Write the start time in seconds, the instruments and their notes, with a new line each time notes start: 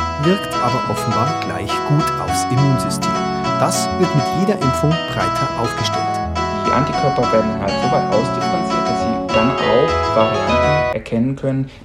Already playing: upright bass E2, nylon-string guitar E2 B3, harpsichord E4
0.23 nylon-string guitar E3, harpsichord D#4
0.39 upright bass B1
0.53 nylon-string guitar G#3, harpsichord E4
0.68 harpsichord E4
0.82 upright bass B1, nylon-string guitar E3
0.97 harpsichord G#4
1.11 upright bass G#2, nylon-string guitar B3, harpsichord E4
1.26 harpsichord F#4
1.42 nylon-string guitar G#3
1.56 upright bass E2
1.69 harpsichord E4, nylon-string guitar F#4
1.99 upright bass C#2, nylon-string guitar B3, harpsichord E4
2.27 upright bass F#2, nylon-string guitar F#2, harpsichord F#4
2.57 nylon-string guitar F#3, harpsichord E4
2.73 upright bass C#2
2.88 nylon-string guitar A3
3.02 harpsichord E4
3.15 nylon-string guitar F#3, harpsichord F#4
3.44 upright bass B2, nylon-string guitar C#4, harpsichord E4
3.74 nylon-string guitar A3, harpsichord F#4
3.90 upright bass F#2
4.03 harpsichord E4, nylon-string guitar F#4
4.19 harpsichord F#4
4.33 upright bass D#3, nylon-string guitar C#4
4.61 nylon-string guitar E2, upright bass E2, harpsichord E4
4.91 nylon-string guitar E3, harpsichord D#4
5.07 upright bass B1
5.20 nylon-string guitar G#3, harpsichord E4
5.36 harpsichord E4
5.49 upright bass B1, nylon-string guitar E3
5.64 harpsichord G#4
5.78 upright bass G#2, nylon-string guitar B3, harpsichord E4
5.93 harpsichord F#4
6.08 nylon-string guitar G#3
6.23 upright bass E2
6.36 harpsichord E4, nylon-string guitar F#4
6.65 upright bass F2, nylon-string guitar B3, harpsichord E4
6.93 upright bass F#2, nylon-string guitar F#2, harpsichord F#4
7.23 nylon-string guitar F#3, harpsichord E4
7.41 upright bass C#2
7.54 nylon-string guitar A3
7.68 harpsichord C#4
7.82 upright bass C#2, nylon-string guitar F#3, harpsichord F#4
8.12 upright bass B2, nylon-string guitar C#4, harpsichord E4
8.41 nylon-string guitar A3, harpsichord F#4
8.57 upright bass F#2
8.70 harpsichord E4, nylon-string guitar F#4
8.85 harpsichord F#4
9.00 upright bass F#2, nylon-string guitar C#4
9.29 upright bass E2, nylon-string guitar E2 F#4, harpsichord E4
9.34 trumpet G#4, clean electric guitar C#5
9.58 upright bass C#2, harpsichord D#4
9.63 trumpet G#4, clean electric guitar B4
9.88 upright bass E2, nylon-string guitar E3 B3, harpsichord E4
10.03 upright bass G#2, harpsichord E4
10.19 nylon-string guitar F#4, trumpet A4, clean electric guitar C#5
10.34 harpsichord G#4
10.47 upright bass E2, nylon-string guitar B2, harpsichord E4, trumpet B4, clean electric guitar D#5
10.63 harpsichord F#4
10.78 nylon-string guitar B3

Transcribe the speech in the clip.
wirkt aber offenbar gleich gut aufs Immunsystem. Das wird mit jeder Impfung breiter aufgestellt. Die Antikörper werden dann halt so weit ausdifferenziert, dass sie dann auch Varianten erkennen können,